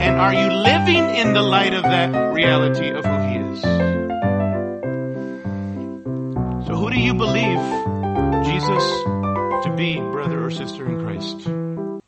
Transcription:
X:1
M:2/4
L:1/16
Q:"Swing 16ths" 1/4=100
K:C
V:1 name="Grand piano"
e2 e2 g2 e2 | _e4 _g2 e e | c4 e4 | d c2 f d e d2 |
c8- | c6 z2 | [Ee] [Aa] [Gg] [Aa]2 [Gg] [Gg] [Aa]- | [Aa] [Bb] [cc'] [Bb]2 [dd'] [Bb] [cgc']- |
[cgc']8- | [cgc']6 z2 |]
V:2 name="Grand piano"
[C,E]2 [G,CE]2 G,,2 [G,CE]2 | [C,_E]2 [A,C_G]2 C,2 [A,CG]2 | [C,E]2 [G,CE]2 G,,2 [G,CE]2 | [F,,A,]2 [A,CF]2 [G,,B,]2 [G,B,F]2 |
[C,E]2 [G,CE]2 G,,2 [G,CE]2 | [C,E]2 [B,,,B,,]2 [A,,,A,,]2 [B,,,B,,]2 | C,2 [G,CE]2 G,,2 [_D,,_D,]2 | D,2 [G,FG]2 G,,2 [G,FG]2 |
E,2 [G,EG]2 E,2 [G,EG]2 | E,2 [G,EG]2 E,2 [G,EG]2 |]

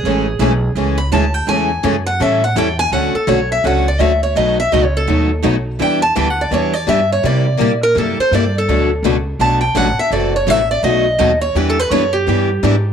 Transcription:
X:1
M:4/4
L:1/16
Q:"Swing" 1/4=167
K:A
V:1 name="Steel-string acoustic guitar"
G8 z2 b2 a2 =g2 | g6 f2 e2 f2 =g2 ^g2 | [K:Bm] f2 A2 c2 e2 f2 d2 e2 c2 | ^d2 e2 (3d2 c2 A2- A2 z6 |
g2 a2 (3g2 f2 d2 c2 d2 e2 c2 | d6 _B2 A2 =c2 d2 A2- | A2 z6 a2 g2 f2 e2 | d2 c2 e2 d2 ^d6 c2 |
(3B2 A2 B2 c2 G8- G2 |]
V:2 name="Steel-string acoustic guitar"
[E,G,CEA]2 z2 [E,G,CEA] z3 [E,G,CEA]2 z2 [E,G,CEA] z3 | [E,G,CEA]2 z2 [E,G,CEA] z3 [E,=G,CEA]2 z2 [E,G,CEA] z3 | [K:Bm] [D,A,CFA]2 z2 [D,A,CFA] z3 [D,A,CFA]2 z2 [D,A,CFA] z3 | [B,,F,A,^DFB]2 z2 [B,,F,A,DFB] z3 [B,,F,A,DFB]2 z2 [B,,F,A,DFB] z3 |
[E,G,DEB]2 z2 [E,G,DEB] z3 [E,G,DEB]2 z2 [E,G,DEB] z3 | [=C,G,_B,EG]2 z2 [C,G,B,EG] z3 [C,G,B,EG]2 z2 [C,G,B,EG] z3 | [B,,F,A,DFB]2 z2 [B,,F,A,DFB] z3 [B,,F,A,DFB]2 z2 [B,,F,A,DFB] z3 | [F,=CEA]2 z2 [F,CEA] z3 [B,,F,A,^DFB]2 z2 [B,,F,A,DFB] z3 |
[E,G,DEB]2 z2 [E,G,DEB] z3 [E,G,DEB]2 z2 [E,G,DEB] z3 |]
V:3 name="Steel-string acoustic guitar"
[C,E,A,CG]2 z2 [C,E,A,CG] z3 [C,E,A,CG]2 z2 [C,E,A,CG] z3 | [C,E,A,CG]2 z2 [C,E,A,CG] z3 [E,=G,CEA]2 z2 [E,G,CEA] z3 | [K:Bm] [D,F,A,CF]2 z2 [D,F,A,CF] z3 [D,F,A,CF]2 z2 [D,F,A,CF] z3 | [B,,F,A,^DF]2 z2 [B,,F,A,DF] z3 [B,,F,A,DF]2 z2 [B,,F,A,DF] z3 |
[E,B,DG]2 z2 [E,B,DG] z3 [E,B,DG]2 z2 [E,B,DG] z3 | [=C,G,_B,EG]2 z2 [C,G,B,EG] z3 [C,G,B,EG]2 z2 [C,G,B,EG] z3 | [B,,F,A,DF]2 z2 [B,,F,A,DF] z3 [B,,F,A,DF]2 z2 [B,,F,A,DF] z3 | [=C,E,A,EF]2 z2 [C,E,A,EF] z3 [B,,F,A,^DF]2 z2 [B,,F,A,DF] z3 |
[E,B,DG]2 z2 [E,B,DG] z3 [E,B,DG]2 z2 [E,B,DG] z3 |]
V:4 name="Upright bass" clef=bass
A,,,4 B,,,4 C,,4 D,,4 | E,,4 F,,4 A,,4 E,,4 | [K:Bm] D,,2 z2 B,,,4 C,,4 D,,4 | B,,,4 C,,4 ^D,,4 B,,,4 |
E,,4 D,,4 E,,4 G,,4 | =C,4 _B,,4 F,,2 z2 G,,4 | D,,4 C,,4 B,,,4 A,,,2 z2 | F,,,4 A,,,4 B,,,4 ^D,,4 |
E,,4 F,,4 G,,4 ^G,,4 |]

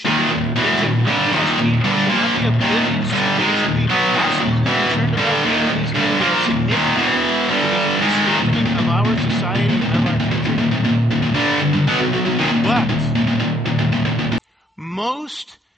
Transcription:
X:1
M:4/4
L:1/16
Q:1/4=117
K:none
V:1 name="Distorted electric guitar" clef=bass
[_E,,_B,,_E,]2 [E,,B,,]2 [_F,,_C,_F,]2 [E,,B,,]2 [G,,D,G,]2 [E,,B,,E,]2 [E,,B,,]2 [G,,D,G,]2 | [_B,,F,_B,]2 [_E,,B,,]2 [E,,B,,_E,]2 [E,,B,,]2 [G,,D,G,]2 [_A,,E,_A,]2 [E,,B,,]2 [_C,_G,_C]2 | [_E,,_B,,_E,]2 [E,,B,,]2 [_F,,_C,_F,]2 [E,,B,,]2 [G,,D,G,]2 [E,,B,,E,]2 [E,,B,,]2 [G,,D,G,]2 | [_B,,F,_B,]2 [_E,,B,,]2 [E,,B,,_E,]2 [=E,,=B,,=E,]4 [G,,D,G,]4 [_A,,_E,_A,]2 |
[_E,,_B,,_E,] [E,,B,,] [E,,B,,] [E,,B,,] [E,,B,,]2 [E,,B,,] [E,,B,,] [E,,B,,]2 [E,,B,,] [E,,B,,] [E,,B,,] [E,,B,,] [E,,B,,] [E,,B,,] | [_E,,_B,,] [E,,B,,] [E,,B,,] [E,,B,,] [E,,B,,]2 [E,,B,,] [E,,B,,] [G,,D,G,]2 [G,,D,] [G,,D,] [=B,,^F,B,] [B,,F,] [B,,F,] [B,,F,] | [_E,,_B,,_E,] [E,,B,,] [E,,B,,] [E,,B,,] [E,,B,,]2 [E,,B,,] [E,,B,,] [E,,B,,]2 [E,,B,,] [E,,B,,] [E,,B,,] [E,,B,,] [E,,B,,] [E,,B,,] |]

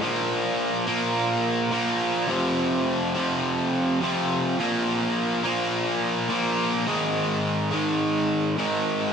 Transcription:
X:1
M:4/4
L:1/8
Q:1/4=105
K:Bb
V:1 name="Overdriven electric guitar" clef=bass
[B,,F,B,]3 [B,,F,B,]3 [B,,F,B,]2 | [F,,C,F,]3 [F,,C,F,]3 [F,,C,F,]2 | [B,,F,B,]3 [B,,F,B,]3 [B,,F,B,]2 | [_A,,E,_A,]3 [A,,E,A,]3 [A,,E,A,]2 |]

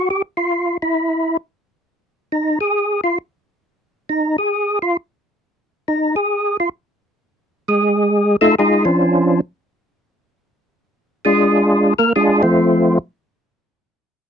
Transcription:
X:1
M:4/4
L:1/8
Q:"Swing" 1/4=134
K:Dphr
V:1 name="Tonewheel organ"
G F2 =E3 z2 | z2 E _A2 F z2 | z2 E _A2 F z2 | z2 E _A2 F z2 |
z2 [_A,_A]3 [=A,EF=A] [^G,EF^G] [F,_D=DF]- | [F,_D=DF]2 z6 | z2 [_A,DF_A]3 [B,B] [A,DFA] [F,=A,CF]- | [F,A,CF]2 z6 |]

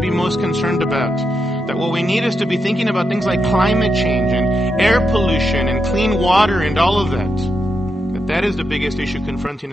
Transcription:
X:1
M:4/4
L:1/8
Q:1/4=76
K:F#mix
V:1 name="Pipe organ"
G2 e6 | d4 c3 B | F6- F z |]
V:2 name="Pipe organ" clef=bass
[C,G,B,E]4 [C,F,A,F]4 | [B,,,B,,F,B,F]4 [E,,,E,,G,B,E]4 | [F,,,F,,F,B,C]4 [F,,,F,,F,A,C]4 |]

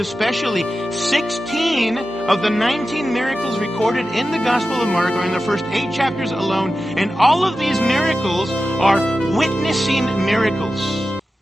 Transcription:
X:1
M:4/4
L:1/16
Q:1/4=64
K:C
V:1 name="Trumpet section"
d4 d2 f c d6 d2 | A12- A2 z2 | c4 c2 e B c6 c2 |]
V:2 name="French horn section"
G4 F4 G2 F2 G4 | F2 E2 F4 F2 E2 D2 C2- | C4 E4 A2 G2 E2 D2 |]
V:3 name="Pipe organ"
[_B,,F,F_B]16 | [A,,F,Ac]16 | [G,,G,Ec]16 |]
V:4 name="Trombone section" clef=bass
[F,D]16 | [F,C]16 | [E,E]4 [E,E]4 [E,E]8 |]
V:5 name="Tuba" clef=bass
_B,,,16 | A,,,16 | C,,16 |]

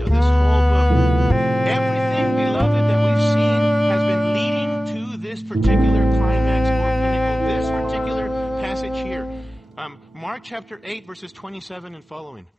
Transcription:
X:1
M:4/4
L:1/8
Q:"Swing" 1/4=35
K:Am
V:1 name="Grand piano"
_A z6 z | z2 [EAceac'e']6 |]
V:2 name="Grand piano"
z [C,F,A,E]2 [CDF]4- [CDF] | [A,,E,G,A,C]8 |]
V:3 name="Tenor saxophone"
B,2 C2 D3 z | C8 |]
V:4 name="Upright bass" clef=bass
D,,2 A,,2 A,,4 | A,,,8 |]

